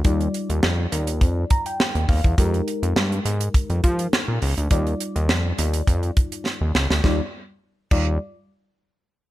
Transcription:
<<
  \new Staff \with { instrumentName = "FM electric piano" } { \time 4/4 \key ees \major \tempo 4 = 103 << { r2 r8 bes''16 g''16 g''8 f''8 | r1 | r1 | r1 | } \\ { <g ees' f' d''>1 | <aes ees' g' bes'>1 | <g ees' f' d''>1 | <g ees' f' d''>8 r4 <g ees' f' d''>8 r2 | } >> }
  \new Staff \with { instrumentName = "Analog synth bass" } { \clef bass \time 4/4 \key ees \major ees,8 r16 ees,16 f,8 ees,8 f,8 r8. ees,16 ees,16 fes,16 | f,8 r16 f,16 g,8 aes,8 r16 f,16 f8 r16 bes,16 des,16 d,16 | ees,8 r16 ees,16 f,8 ees,8 f,8 r8. ees,16 des,16 d,16 | ees,16 r4 r16 ees,8 r2 | }
  \new DrumStaff \with { instrumentName = "Drums" } \drummode { \time 4/4 <hh bd>16 hh16 hh16 hh16 sn8 hh16 hh16 <hh bd>8 <hh bd>16 hh16 sn16 hh16 <hho bd>16 <hh bd>16 | <hh bd>16 hh16 hh16 hh16 sn16 hh16 hh16 hh16 <hh bd>16 hh16 <hh bd>16 hh16 sn8 hho16 hh16 | <hh bd>16 hh16 hh16 hh16 sn8 hh16 hh16 <hh bd>16 hh16 <hh bd>16 hh16 sn8 sn16 sn16 | <bd sn>4 r8 <cymc bd>8 r4 r4 | }
>>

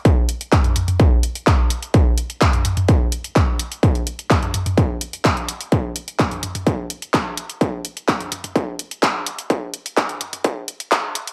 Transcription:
\new DrumStaff \with { instrumentName = "Drums" } \drummode { \time 4/4 \tempo 4 = 127 <hh bd>8 hho16 hh16 <hc hh bd>16 <hh toml>16 <hho toml>16 <hh toml>16 <hh bd>8 hho16 hh16 <hc hh bd>8 hho16 hh16 | <hh bd>8 hho16 hh16 <hc hh bd>16 <hh toml>16 <hho toml>16 <hh toml>16 <hh bd>8 hho16 hh16 <hc hh bd>8 hho16 hh16 | <hh bd>16 hh16 hho16 hh16 <hc hh bd>16 <hh toml>16 <hho toml>16 <hh toml>16 <hh bd>8 hho16 hh16 <hc hh bd>16 hh16 hho16 hh16 | <hh bd>8 hho16 hh16 <hc hh bd>16 <hh toml>16 <hho toml>16 <hh toml>16 <hh bd>8 hho16 hh16 <hc hh bd>8 hho16 hh16 |
<hh bd>8 hho16 hh16 <hc hh bd>16 <hh toml>16 <hho toml>16 <hh toml>16 <hh bd>8 hho16 hh16 <hc hh bd>8 hho16 hh16 | <hh bd>8 hho16 hh16 <hc hh bd>16 <hh toml>16 <hho toml>16 <hh toml>16 <hh bd>8 hho16 hh16 <hc hh bd>8 hho16 hh16 | }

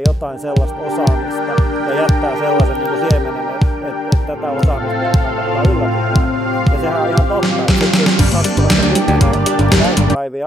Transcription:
<<
  \new Staff \with { instrumentName = "Analog synth pad" } { \time 4/4 \key g \minor \tempo 4 = 118 << { <d' g' g''>1~ | <d' g' g''>1 | <a, c' f' f''>1~ | <a, c' f' f''>1 |
<bes d' d''>1 | } \\ { bes'1~ | bes'1 | a'1 | g'1 |
g'1 | } >> }
  \new Staff \with { instrumentName = "Overdriven electric guitar" } { \time 4/4 \key g \minor r1 | r1 | r1 | r1 |
g16 r16 d'16 r16 g16 d'16 r16 g'16 bes16 r16 d'16 r16 g16 d'16 r16 g'16 | }
  \new Staff \with { instrumentName = "Synth arpeggio sound" } { \time 4/4 \key g \minor r1 | r1 | r1 | r1 |
d'16 bes16 g16 d'16 d'16 bes16 g16 d'16 d'16 bes16 g16 d'16 d'16 bes16 g16 d'16 | }
  \new Staff \with { instrumentName = "Picked electric bass" } { \clef bass \time 4/4 \key g \minor r1 | r1 | r1 | r1 |
g,,16 g,,16 r16 g,,16 d,16 d,16 r16 d,16 g,,16 g,,16 r16 g,,16 r8 g,,16 g,,16 | }
  \new DrumStaff \with { instrumentName = "Drums" } \drummode { \time 4/4 bd4 bd4 bd4 bd4 | bd4 bd4 bd4 bd4 | bd4 bd4 bd4 bd4 | bd4 bd4 bd8 sn8 <bd sn>16 sn16 sn16 sn16 |
<cymc hh bd>16 hh16 hh16 hh16 <hh bd sn>16 hh16 hh16 hh16 <hh bd>16 hh16 hh16 hh16 <hh bd sn>16 hh16 hh16 hh16 | }
>>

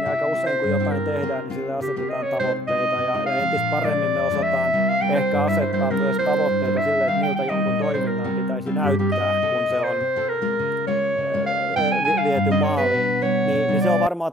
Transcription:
<<
  \new Staff \with { instrumentName = "Clarinet" } { \time 4/4 \key c \phrygian \tempo 4 = 102 e''8. c''8. bes'4 r8 g'16 g'16 ees''16 des''16 | c''8 ees''4 f''4 d''4 e''8~ | e''16 f''16 g''16 c''8 e''16 c''16 c''16 bes'8 c''4 e''8 | f''16 g''16 g''16 ees''8 des''16 c''16 bes'8. r8 g'16 g'16 ees''8~ |
ees''8. c''8. bes'4 des''4 f''8 | g''16 aes''16 aes''16 f''8 ees''16 des''16 b'8. des''4 d''8 | }
  \new Staff \with { instrumentName = "Nylon-string guitar" } { \time 4/4 \key c \phrygian << { <c' e' g'>16 r16 <c' e' g'>8 r16 <c' e' g'>8. <bes c' f'>8 <bes c' f'>8. <bes c' f'>8. | <aes ees' f'>16 r16 <aes ees' f'>8 r16 <aes ees' f'>8 <f aes d'>8. <f aes d'>8 r16 <f aes d'>8. | <g bes e'>16 r16 <g bes e'>8. <g bes e'>8 <g bes e'>16 <g bes e'>8 <g bes e'>8. <g bes e'>8. | <g bes ees'>8 r16 <g bes ees'>8. <g bes ees'>8 <g c' f'>8 r16 <g c' f'>8 <g c' f'>8. |
<c' f' a'>16 r16 <c' f' a'>8 r16 <c' f' a'>8 <aes bes f'>8. <aes bes f'>8. <aes bes f'>8. | <g c' f'>16 r16 <g c' f'>8 r16 <g c' f'>8 <g b d'>8. <g b d'>8. <g b d'>8. | } \\ { c4 g,4 des4 des4 | c4 c4 bes,4 f,4 | c4 g,4 c4 g,4 | ees4 bes,4 c4 g,4 |
c4 c4 des4 des4 | c4 g,4 b,4 b,4 | } >> }
>>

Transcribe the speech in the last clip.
niin aika usein kun jotain tehdään, niin sille asetetaan tavoitteita ja, ja entistä paremmin me osataan ehkä asettaa myös tavoitteita sille, että miltä jonkun toiminnan pitäisi näyttää, kun se on viety maaliin, niin, niin se on varmaan